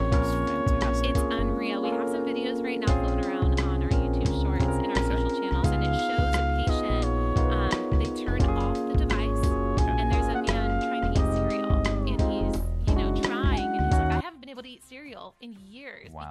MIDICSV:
0, 0, Header, 1, 6, 480
1, 0, Start_track
1, 0, Key_signature, -5, "minor"
1, 0, Tempo, 689655
1, 83, Time_signature, 4, 2, 24, 8
1, 9890, End_track
2, 0, Start_track
2, 0, Title_t, "Muted trumpet"
2, 0, Program_c, 0, 59
2, 0, Note_on_c, 0, 73, 98
2, 1518, Note_off_c, 0, 73, 0
2, 2961, Note_on_c, 0, 70, 84
2, 3927, Note_on_c, 0, 77, 120
2, 3937, Note_off_c, 0, 70, 0
2, 4658, Note_on_c, 0, 75, 95
2, 4668, Note_off_c, 0, 77, 0
2, 4896, Note_on_c, 0, 73, 84
2, 4907, Note_off_c, 0, 75, 0
2, 5610, Note_off_c, 0, 73, 0
2, 6335, Note_on_c, 0, 73, 81
2, 6808, Note_on_c, 0, 80, 107
2, 6819, Note_off_c, 0, 73, 0
2, 7192, Note_off_c, 0, 80, 0
2, 7200, Note_on_c, 0, 78, 85
2, 7240, Note_off_c, 0, 78, 0
2, 7290, Note_on_c, 0, 77, 92
2, 7739, Note_off_c, 0, 77, 0
2, 7779, Note_on_c, 0, 75, 88
2, 8463, Note_off_c, 0, 75, 0
2, 9413, Note_on_c, 0, 80, 69
2, 9452, Note_on_c, 0, 78, 93
2, 9462, Note_off_c, 0, 80, 0
2, 9890, Note_off_c, 0, 78, 0
2, 9890, End_track
3, 0, Start_track
3, 0, Title_t, "Tine electric piano"
3, 0, Program_c, 1, 4
3, 0, Control_c, 1, 64, 127
3, 0, Note_on_c, 1, 60, 75
3, 0, Note_on_c, 1, 61, 61
3, 0, Note_on_c, 1, 65, 60
3, 0, Note_on_c, 1, 70, 72
3, 79, Note_on_c, 1, 58, 78
3, 84, Note_off_c, 1, 61, 0
3, 84, Note_on_c, 1, 61, 80
3, 89, Note_off_c, 1, 65, 0
3, 89, Note_on_c, 1, 65, 67
3, 94, Note_off_c, 1, 70, 0
3, 94, Note_on_c, 1, 70, 81
3, 729, Note_off_c, 1, 58, 0
3, 731, Note_off_c, 1, 61, 0
3, 734, Note_off_c, 1, 65, 0
3, 736, Note_off_c, 1, 70, 0
3, 801, Note_on_c, 1, 58, 72
3, 808, Note_on_c, 1, 61, 62
3, 812, Note_on_c, 1, 65, 62
3, 817, Note_on_c, 1, 68, 74
3, 1234, Note_off_c, 1, 58, 0
3, 1237, Note_off_c, 1, 61, 0
3, 1239, Note_off_c, 1, 65, 0
3, 1242, Note_off_c, 1, 68, 0
3, 1277, Note_on_c, 1, 58, 69
3, 1283, Note_on_c, 1, 61, 67
3, 1287, Note_on_c, 1, 65, 67
3, 1293, Note_on_c, 1, 69, 67
3, 1337, Note_on_c, 1, 70, 73
3, 1343, Note_off_c, 1, 69, 0
3, 1928, Note_off_c, 1, 58, 0
3, 1931, Note_off_c, 1, 61, 0
3, 1933, Note_off_c, 1, 65, 0
3, 1958, Note_off_c, 1, 70, 0
3, 1999, Note_off_c, 1, 60, 0
3, 1999, Note_on_c, 1, 60, 88
3, 2004, Note_on_c, 1, 61, 81
3, 2011, Note_on_c, 1, 65, 88
3, 2012, Control_c, 1, 64, 0
3, 2016, Note_on_c, 1, 68, 105
3, 2134, Control_c, 1, 64, 127
3, 2649, Note_off_c, 1, 60, 0
3, 2651, Note_off_c, 1, 61, 0
3, 2655, Note_off_c, 1, 65, 0
3, 2657, Note_off_c, 1, 68, 0
3, 2723, Note_on_c, 1, 60, 60
3, 2728, Note_on_c, 1, 61, 60
3, 2732, Note_on_c, 1, 65, 59
3, 2739, Note_on_c, 1, 70, 71
3, 3155, Note_off_c, 1, 60, 0
3, 3157, Note_off_c, 1, 61, 0
3, 3159, Note_off_c, 1, 65, 0
3, 3163, Note_off_c, 1, 70, 0
3, 3199, Note_on_c, 1, 60, 61
3, 3203, Note_on_c, 1, 61, 61
3, 3210, Note_on_c, 1, 65, 60
3, 3216, Note_on_c, 1, 68, 62
3, 3260, Note_on_c, 1, 70, 80
3, 3265, Note_off_c, 1, 68, 0
3, 3849, Note_off_c, 1, 60, 0
3, 3851, Note_off_c, 1, 61, 0
3, 3854, Note_off_c, 1, 65, 0
3, 3879, Note_off_c, 1, 70, 0
3, 3919, Note_on_c, 1, 59, 77
3, 3922, Note_on_c, 1, 63, 64
3, 3928, Note_on_c, 1, 65, 76
3, 3932, Note_on_c, 1, 68, 81
3, 3933, Control_c, 1, 64, 0
3, 4055, Control_c, 1, 64, 127
3, 4569, Note_off_c, 1, 59, 0
3, 4570, Note_off_c, 1, 63, 0
3, 4573, Note_off_c, 1, 65, 0
3, 4575, Note_off_c, 1, 68, 0
3, 4640, Note_on_c, 1, 59, 66
3, 4645, Note_on_c, 1, 63, 57
3, 4650, Note_on_c, 1, 65, 55
3, 4657, Note_on_c, 1, 68, 63
3, 5073, Note_off_c, 1, 59, 0
3, 5076, Note_off_c, 1, 63, 0
3, 5078, Note_off_c, 1, 65, 0
3, 5082, Note_off_c, 1, 68, 0
3, 5124, Note_on_c, 1, 59, 61
3, 5129, Note_on_c, 1, 63, 64
3, 5136, Note_on_c, 1, 65, 66
3, 5140, Note_on_c, 1, 70, 56
3, 5186, Note_on_c, 1, 71, 68
3, 5187, Note_off_c, 1, 70, 0
3, 5772, Note_off_c, 1, 59, 0
3, 5774, Note_off_c, 1, 63, 0
3, 5777, Note_off_c, 1, 65, 0
3, 5802, Note_off_c, 1, 71, 0
3, 5839, Note_on_c, 1, 58, 90
3, 5846, Note_on_c, 1, 61, 88
3, 5851, Control_c, 1, 64, 0
3, 5851, Note_on_c, 1, 65, 82
3, 5857, Note_on_c, 1, 67, 80
3, 5904, Note_on_c, 1, 68, 111
3, 5905, Note_off_c, 1, 67, 0
3, 5982, Control_c, 1, 64, 127
3, 6489, Note_off_c, 1, 58, 0
3, 6493, Note_off_c, 1, 61, 0
3, 6495, Note_off_c, 1, 65, 0
3, 6521, Note_off_c, 1, 68, 0
3, 6561, Note_on_c, 1, 58, 53
3, 6565, Note_on_c, 1, 61, 58
3, 6572, Note_on_c, 1, 65, 46
3, 6577, Note_on_c, 1, 66, 47
3, 6621, Note_on_c, 1, 68, 57
3, 6625, Note_off_c, 1, 66, 0
3, 6994, Note_off_c, 1, 58, 0
3, 6996, Note_off_c, 1, 61, 0
3, 6999, Note_off_c, 1, 65, 0
3, 7024, Note_off_c, 1, 68, 0
3, 7040, Note_on_c, 1, 58, 71
3, 7043, Note_on_c, 1, 61, 66
3, 7048, Note_on_c, 1, 65, 68
3, 7055, Note_on_c, 1, 68, 74
3, 7689, Note_off_c, 1, 58, 0
3, 7691, Note_off_c, 1, 61, 0
3, 7693, Note_off_c, 1, 65, 0
3, 7697, Note_off_c, 1, 68, 0
3, 7759, Note_on_c, 1, 56, 77
3, 7765, Note_on_c, 1, 60, 76
3, 7768, Note_on_c, 1, 63, 69
3, 7773, Control_c, 1, 64, 0
3, 7775, Note_on_c, 1, 67, 82
3, 7911, Control_c, 1, 64, 127
3, 8409, Note_off_c, 1, 56, 0
3, 8412, Note_off_c, 1, 60, 0
3, 8413, Note_off_c, 1, 63, 0
3, 8417, Note_off_c, 1, 67, 0
3, 8482, Note_on_c, 1, 56, 70
3, 8490, Note_on_c, 1, 60, 65
3, 8492, Note_on_c, 1, 63, 68
3, 8499, Note_on_c, 1, 65, 79
3, 8722, Note_off_c, 1, 56, 0
3, 8727, Note_off_c, 1, 60, 0
3, 8727, Note_off_c, 1, 63, 0
3, 8731, Note_off_c, 1, 65, 0
3, 8733, Control_c, 1, 64, 0
3, 8873, Control_c, 1, 64, 127
3, 8960, Note_on_c, 1, 56, 76
3, 8968, Note_on_c, 1, 61, 74
3, 8972, Note_on_c, 1, 62, 71
3, 8978, Note_on_c, 1, 64, 64
3, 9022, Note_on_c, 1, 66, 87
3, 9025, Note_off_c, 1, 64, 0
3, 9610, Note_off_c, 1, 56, 0
3, 9613, Note_off_c, 1, 61, 0
3, 9615, Note_off_c, 1, 62, 0
3, 9641, Note_off_c, 1, 66, 0
3, 9679, Note_on_c, 1, 58, 69
3, 9684, Note_on_c, 1, 61, 81
3, 9690, Note_on_c, 1, 63, 67
3, 9692, Control_c, 1, 64, 0
3, 9694, Note_on_c, 1, 66, 93
3, 9811, Control_c, 1, 64, 127
3, 9890, Note_off_c, 1, 58, 0
3, 9890, Note_off_c, 1, 61, 0
3, 9890, Note_off_c, 1, 63, 0
3, 9890, Note_off_c, 1, 66, 0
3, 9890, End_track
4, 0, Start_track
4, 0, Title_t, "Fingered electric bass"
4, 0, Program_c, 2, 33
4, 1, Note_on_c, 2, 33, 86
4, 90, Note_off_c, 2, 33, 0
4, 90, Note_on_c, 2, 34, 93
4, 299, Note_off_c, 2, 34, 0
4, 466, Note_on_c, 2, 34, 75
4, 761, Note_off_c, 2, 34, 0
4, 963, Note_on_c, 2, 30, 71
4, 1050, Note_off_c, 2, 30, 0
4, 2006, Note_on_c, 2, 34, 95
4, 2216, Note_off_c, 2, 34, 0
4, 2387, Note_on_c, 2, 36, 73
4, 2682, Note_off_c, 2, 36, 0
4, 2724, Note_on_c, 2, 34, 73
4, 2935, Note_off_c, 2, 34, 0
4, 2961, Note_on_c, 2, 37, 81
4, 3173, Note_off_c, 2, 37, 0
4, 3204, Note_on_c, 2, 36, 86
4, 3333, Note_off_c, 2, 36, 0
4, 3449, Note_on_c, 2, 34, 84
4, 3658, Note_off_c, 2, 34, 0
4, 3839, Note_on_c, 2, 36, 83
4, 3917, Note_off_c, 2, 36, 0
4, 3927, Note_on_c, 2, 37, 114
4, 4137, Note_off_c, 2, 37, 0
4, 4307, Note_on_c, 2, 37, 82
4, 4602, Note_off_c, 2, 37, 0
4, 4800, Note_on_c, 2, 34, 82
4, 5089, Note_off_c, 2, 34, 0
4, 5126, Note_on_c, 2, 35, 85
4, 5336, Note_off_c, 2, 35, 0
4, 5517, Note_on_c, 2, 37, 78
4, 5596, Note_off_c, 2, 37, 0
4, 5761, Note_on_c, 2, 29, 89
4, 5838, Note_off_c, 2, 29, 0
4, 5850, Note_on_c, 2, 30, 98
4, 6058, Note_off_c, 2, 30, 0
4, 6232, Note_on_c, 2, 32, 76
4, 6570, Note_off_c, 2, 32, 0
4, 6570, Note_on_c, 2, 30, 88
4, 6778, Note_off_c, 2, 30, 0
4, 6806, Note_on_c, 2, 34, 96
4, 7048, Note_off_c, 2, 34, 0
4, 7048, Note_on_c, 2, 32, 86
4, 7175, Note_off_c, 2, 32, 0
4, 7291, Note_on_c, 2, 30, 81
4, 7499, Note_off_c, 2, 30, 0
4, 7676, Note_on_c, 2, 28, 87
4, 7756, Note_off_c, 2, 28, 0
4, 7768, Note_on_c, 2, 29, 105
4, 7977, Note_off_c, 2, 29, 0
4, 8149, Note_on_c, 2, 31, 74
4, 8443, Note_off_c, 2, 31, 0
4, 8633, Note_on_c, 2, 29, 79
4, 8714, Note_off_c, 2, 29, 0
4, 8731, Note_on_c, 2, 28, 83
4, 8939, Note_off_c, 2, 28, 0
4, 8966, Note_on_c, 2, 30, 82
4, 9176, Note_off_c, 2, 30, 0
4, 9356, Note_on_c, 2, 32, 74
4, 9436, Note_off_c, 2, 32, 0
4, 9598, Note_on_c, 2, 38, 79
4, 9677, Note_off_c, 2, 38, 0
4, 9688, Note_on_c, 2, 39, 95
4, 9890, Note_off_c, 2, 39, 0
4, 9890, End_track
5, 0, Start_track
5, 0, Title_t, "Muted fingered electric bass strokes"
5, 4647, Note_on_c, 9, 29, 38
5, 4717, Note_off_c, 9, 29, 0
5, 5375, Note_on_c, 9, 29, 45
5, 5445, Note_off_c, 9, 29, 0
5, 8488, Note_on_c, 9, 29, 36
5, 8557, Note_off_c, 9, 29, 0
5, 9212, Note_on_c, 9, 29, 47
5, 9282, Note_off_c, 9, 29, 0
5, 9890, End_track
6, 0, Start_track
6, 0, Title_t, "Drums"
6, 84, Note_on_c, 9, 36, 110
6, 87, Note_on_c, 9, 42, 75
6, 153, Note_off_c, 9, 36, 0
6, 157, Note_off_c, 9, 42, 0
6, 226, Note_on_c, 9, 42, 44
6, 296, Note_off_c, 9, 42, 0
6, 330, Note_on_c, 9, 42, 62
6, 399, Note_off_c, 9, 42, 0
6, 462, Note_on_c, 9, 36, 87
6, 532, Note_off_c, 9, 36, 0
6, 563, Note_on_c, 9, 42, 80
6, 570, Note_on_c, 9, 37, 89
6, 632, Note_off_c, 9, 42, 0
6, 640, Note_off_c, 9, 37, 0
6, 800, Note_on_c, 9, 36, 69
6, 801, Note_on_c, 9, 42, 59
6, 870, Note_off_c, 9, 36, 0
6, 871, Note_off_c, 9, 42, 0
6, 2001, Note_on_c, 9, 36, 103
6, 2001, Note_on_c, 9, 42, 85
6, 2070, Note_off_c, 9, 36, 0
6, 2070, Note_off_c, 9, 42, 0
6, 2145, Note_on_c, 9, 42, 43
6, 2214, Note_off_c, 9, 42, 0
6, 2247, Note_on_c, 9, 42, 60
6, 2316, Note_off_c, 9, 42, 0
6, 2382, Note_on_c, 9, 36, 88
6, 2451, Note_off_c, 9, 36, 0
6, 2487, Note_on_c, 9, 42, 79
6, 2495, Note_on_c, 9, 37, 89
6, 2557, Note_off_c, 9, 42, 0
6, 2564, Note_off_c, 9, 37, 0
6, 2721, Note_on_c, 9, 36, 81
6, 2724, Note_on_c, 9, 42, 62
6, 2790, Note_off_c, 9, 36, 0
6, 2794, Note_off_c, 9, 42, 0
6, 2957, Note_on_c, 9, 36, 89
6, 2963, Note_on_c, 9, 42, 83
6, 3027, Note_off_c, 9, 36, 0
6, 3033, Note_off_c, 9, 42, 0
6, 3199, Note_on_c, 9, 36, 82
6, 3204, Note_on_c, 9, 42, 57
6, 3269, Note_off_c, 9, 36, 0
6, 3274, Note_off_c, 9, 42, 0
6, 3446, Note_on_c, 9, 42, 88
6, 3457, Note_on_c, 9, 37, 118
6, 3516, Note_off_c, 9, 42, 0
6, 3526, Note_off_c, 9, 37, 0
6, 3605, Note_on_c, 9, 37, 35
6, 3675, Note_off_c, 9, 37, 0
6, 3685, Note_on_c, 9, 42, 63
6, 3755, Note_off_c, 9, 42, 0
6, 3834, Note_on_c, 9, 37, 34
6, 3903, Note_off_c, 9, 37, 0
6, 3924, Note_on_c, 9, 36, 107
6, 3928, Note_on_c, 9, 42, 80
6, 3994, Note_off_c, 9, 36, 0
6, 3997, Note_off_c, 9, 42, 0
6, 4070, Note_on_c, 9, 42, 41
6, 4140, Note_off_c, 9, 42, 0
6, 4169, Note_on_c, 9, 42, 70
6, 4239, Note_off_c, 9, 42, 0
6, 4304, Note_on_c, 9, 36, 87
6, 4374, Note_off_c, 9, 36, 0
6, 4406, Note_on_c, 9, 42, 84
6, 4414, Note_on_c, 9, 37, 92
6, 4476, Note_off_c, 9, 42, 0
6, 4484, Note_off_c, 9, 37, 0
6, 4642, Note_on_c, 9, 36, 77
6, 4645, Note_on_c, 9, 42, 54
6, 4712, Note_off_c, 9, 36, 0
6, 4715, Note_off_c, 9, 42, 0
6, 4887, Note_on_c, 9, 42, 86
6, 4957, Note_off_c, 9, 42, 0
6, 5122, Note_on_c, 9, 36, 83
6, 5128, Note_on_c, 9, 42, 56
6, 5191, Note_off_c, 9, 36, 0
6, 5197, Note_off_c, 9, 42, 0
6, 5366, Note_on_c, 9, 42, 99
6, 5376, Note_on_c, 9, 37, 115
6, 5435, Note_off_c, 9, 42, 0
6, 5446, Note_off_c, 9, 37, 0
6, 5510, Note_on_c, 9, 36, 91
6, 5521, Note_on_c, 9, 37, 31
6, 5580, Note_off_c, 9, 36, 0
6, 5591, Note_off_c, 9, 37, 0
6, 5601, Note_on_c, 9, 42, 64
6, 5670, Note_off_c, 9, 42, 0
6, 5752, Note_on_c, 9, 37, 32
6, 5821, Note_off_c, 9, 37, 0
6, 5844, Note_on_c, 9, 36, 119
6, 5847, Note_on_c, 9, 42, 75
6, 5914, Note_off_c, 9, 36, 0
6, 5917, Note_off_c, 9, 42, 0
6, 5989, Note_on_c, 9, 42, 44
6, 6058, Note_off_c, 9, 42, 0
6, 6091, Note_on_c, 9, 42, 62
6, 6160, Note_off_c, 9, 42, 0
6, 6226, Note_on_c, 9, 36, 97
6, 6296, Note_off_c, 9, 36, 0
6, 6332, Note_on_c, 9, 42, 74
6, 6340, Note_on_c, 9, 37, 99
6, 6401, Note_off_c, 9, 42, 0
6, 6409, Note_off_c, 9, 37, 0
6, 6564, Note_on_c, 9, 36, 80
6, 6567, Note_on_c, 9, 42, 61
6, 6634, Note_off_c, 9, 36, 0
6, 6637, Note_off_c, 9, 42, 0
6, 6801, Note_on_c, 9, 36, 87
6, 6808, Note_on_c, 9, 42, 78
6, 6870, Note_off_c, 9, 36, 0
6, 6878, Note_off_c, 9, 42, 0
6, 7042, Note_on_c, 9, 36, 79
6, 7050, Note_on_c, 9, 42, 54
6, 7112, Note_off_c, 9, 36, 0
6, 7120, Note_off_c, 9, 42, 0
6, 7288, Note_on_c, 9, 42, 99
6, 7299, Note_on_c, 9, 37, 116
6, 7358, Note_off_c, 9, 42, 0
6, 7369, Note_off_c, 9, 37, 0
6, 7445, Note_on_c, 9, 37, 34
6, 7515, Note_off_c, 9, 37, 0
6, 7525, Note_on_c, 9, 42, 62
6, 7594, Note_off_c, 9, 42, 0
6, 7673, Note_on_c, 9, 37, 31
6, 7743, Note_off_c, 9, 37, 0
6, 7763, Note_on_c, 9, 36, 101
6, 7765, Note_on_c, 9, 42, 81
6, 7833, Note_off_c, 9, 36, 0
6, 7835, Note_off_c, 9, 42, 0
6, 7907, Note_on_c, 9, 42, 45
6, 7976, Note_off_c, 9, 42, 0
6, 8006, Note_on_c, 9, 42, 65
6, 8076, Note_off_c, 9, 42, 0
6, 8143, Note_on_c, 9, 36, 93
6, 8213, Note_off_c, 9, 36, 0
6, 8245, Note_on_c, 9, 42, 81
6, 8252, Note_on_c, 9, 37, 97
6, 8314, Note_off_c, 9, 42, 0
6, 8322, Note_off_c, 9, 37, 0
6, 8482, Note_on_c, 9, 36, 77
6, 8485, Note_on_c, 9, 42, 54
6, 8552, Note_off_c, 9, 36, 0
6, 8555, Note_off_c, 9, 42, 0
6, 8725, Note_on_c, 9, 42, 80
6, 8794, Note_off_c, 9, 42, 0
6, 8961, Note_on_c, 9, 36, 82
6, 8964, Note_on_c, 9, 42, 52
6, 9030, Note_off_c, 9, 36, 0
6, 9034, Note_off_c, 9, 42, 0
6, 9208, Note_on_c, 9, 42, 93
6, 9218, Note_on_c, 9, 37, 114
6, 9278, Note_off_c, 9, 42, 0
6, 9288, Note_off_c, 9, 37, 0
6, 9351, Note_on_c, 9, 36, 91
6, 9366, Note_on_c, 9, 37, 31
6, 9421, Note_off_c, 9, 36, 0
6, 9435, Note_off_c, 9, 37, 0
6, 9446, Note_on_c, 9, 42, 64
6, 9515, Note_off_c, 9, 42, 0
6, 9596, Note_on_c, 9, 37, 33
6, 9665, Note_off_c, 9, 37, 0
6, 9683, Note_on_c, 9, 36, 109
6, 9685, Note_on_c, 9, 42, 79
6, 9753, Note_off_c, 9, 36, 0
6, 9755, Note_off_c, 9, 42, 0
6, 9828, Note_on_c, 9, 42, 42
6, 9890, Note_off_c, 9, 42, 0
6, 9890, End_track
0, 0, End_of_file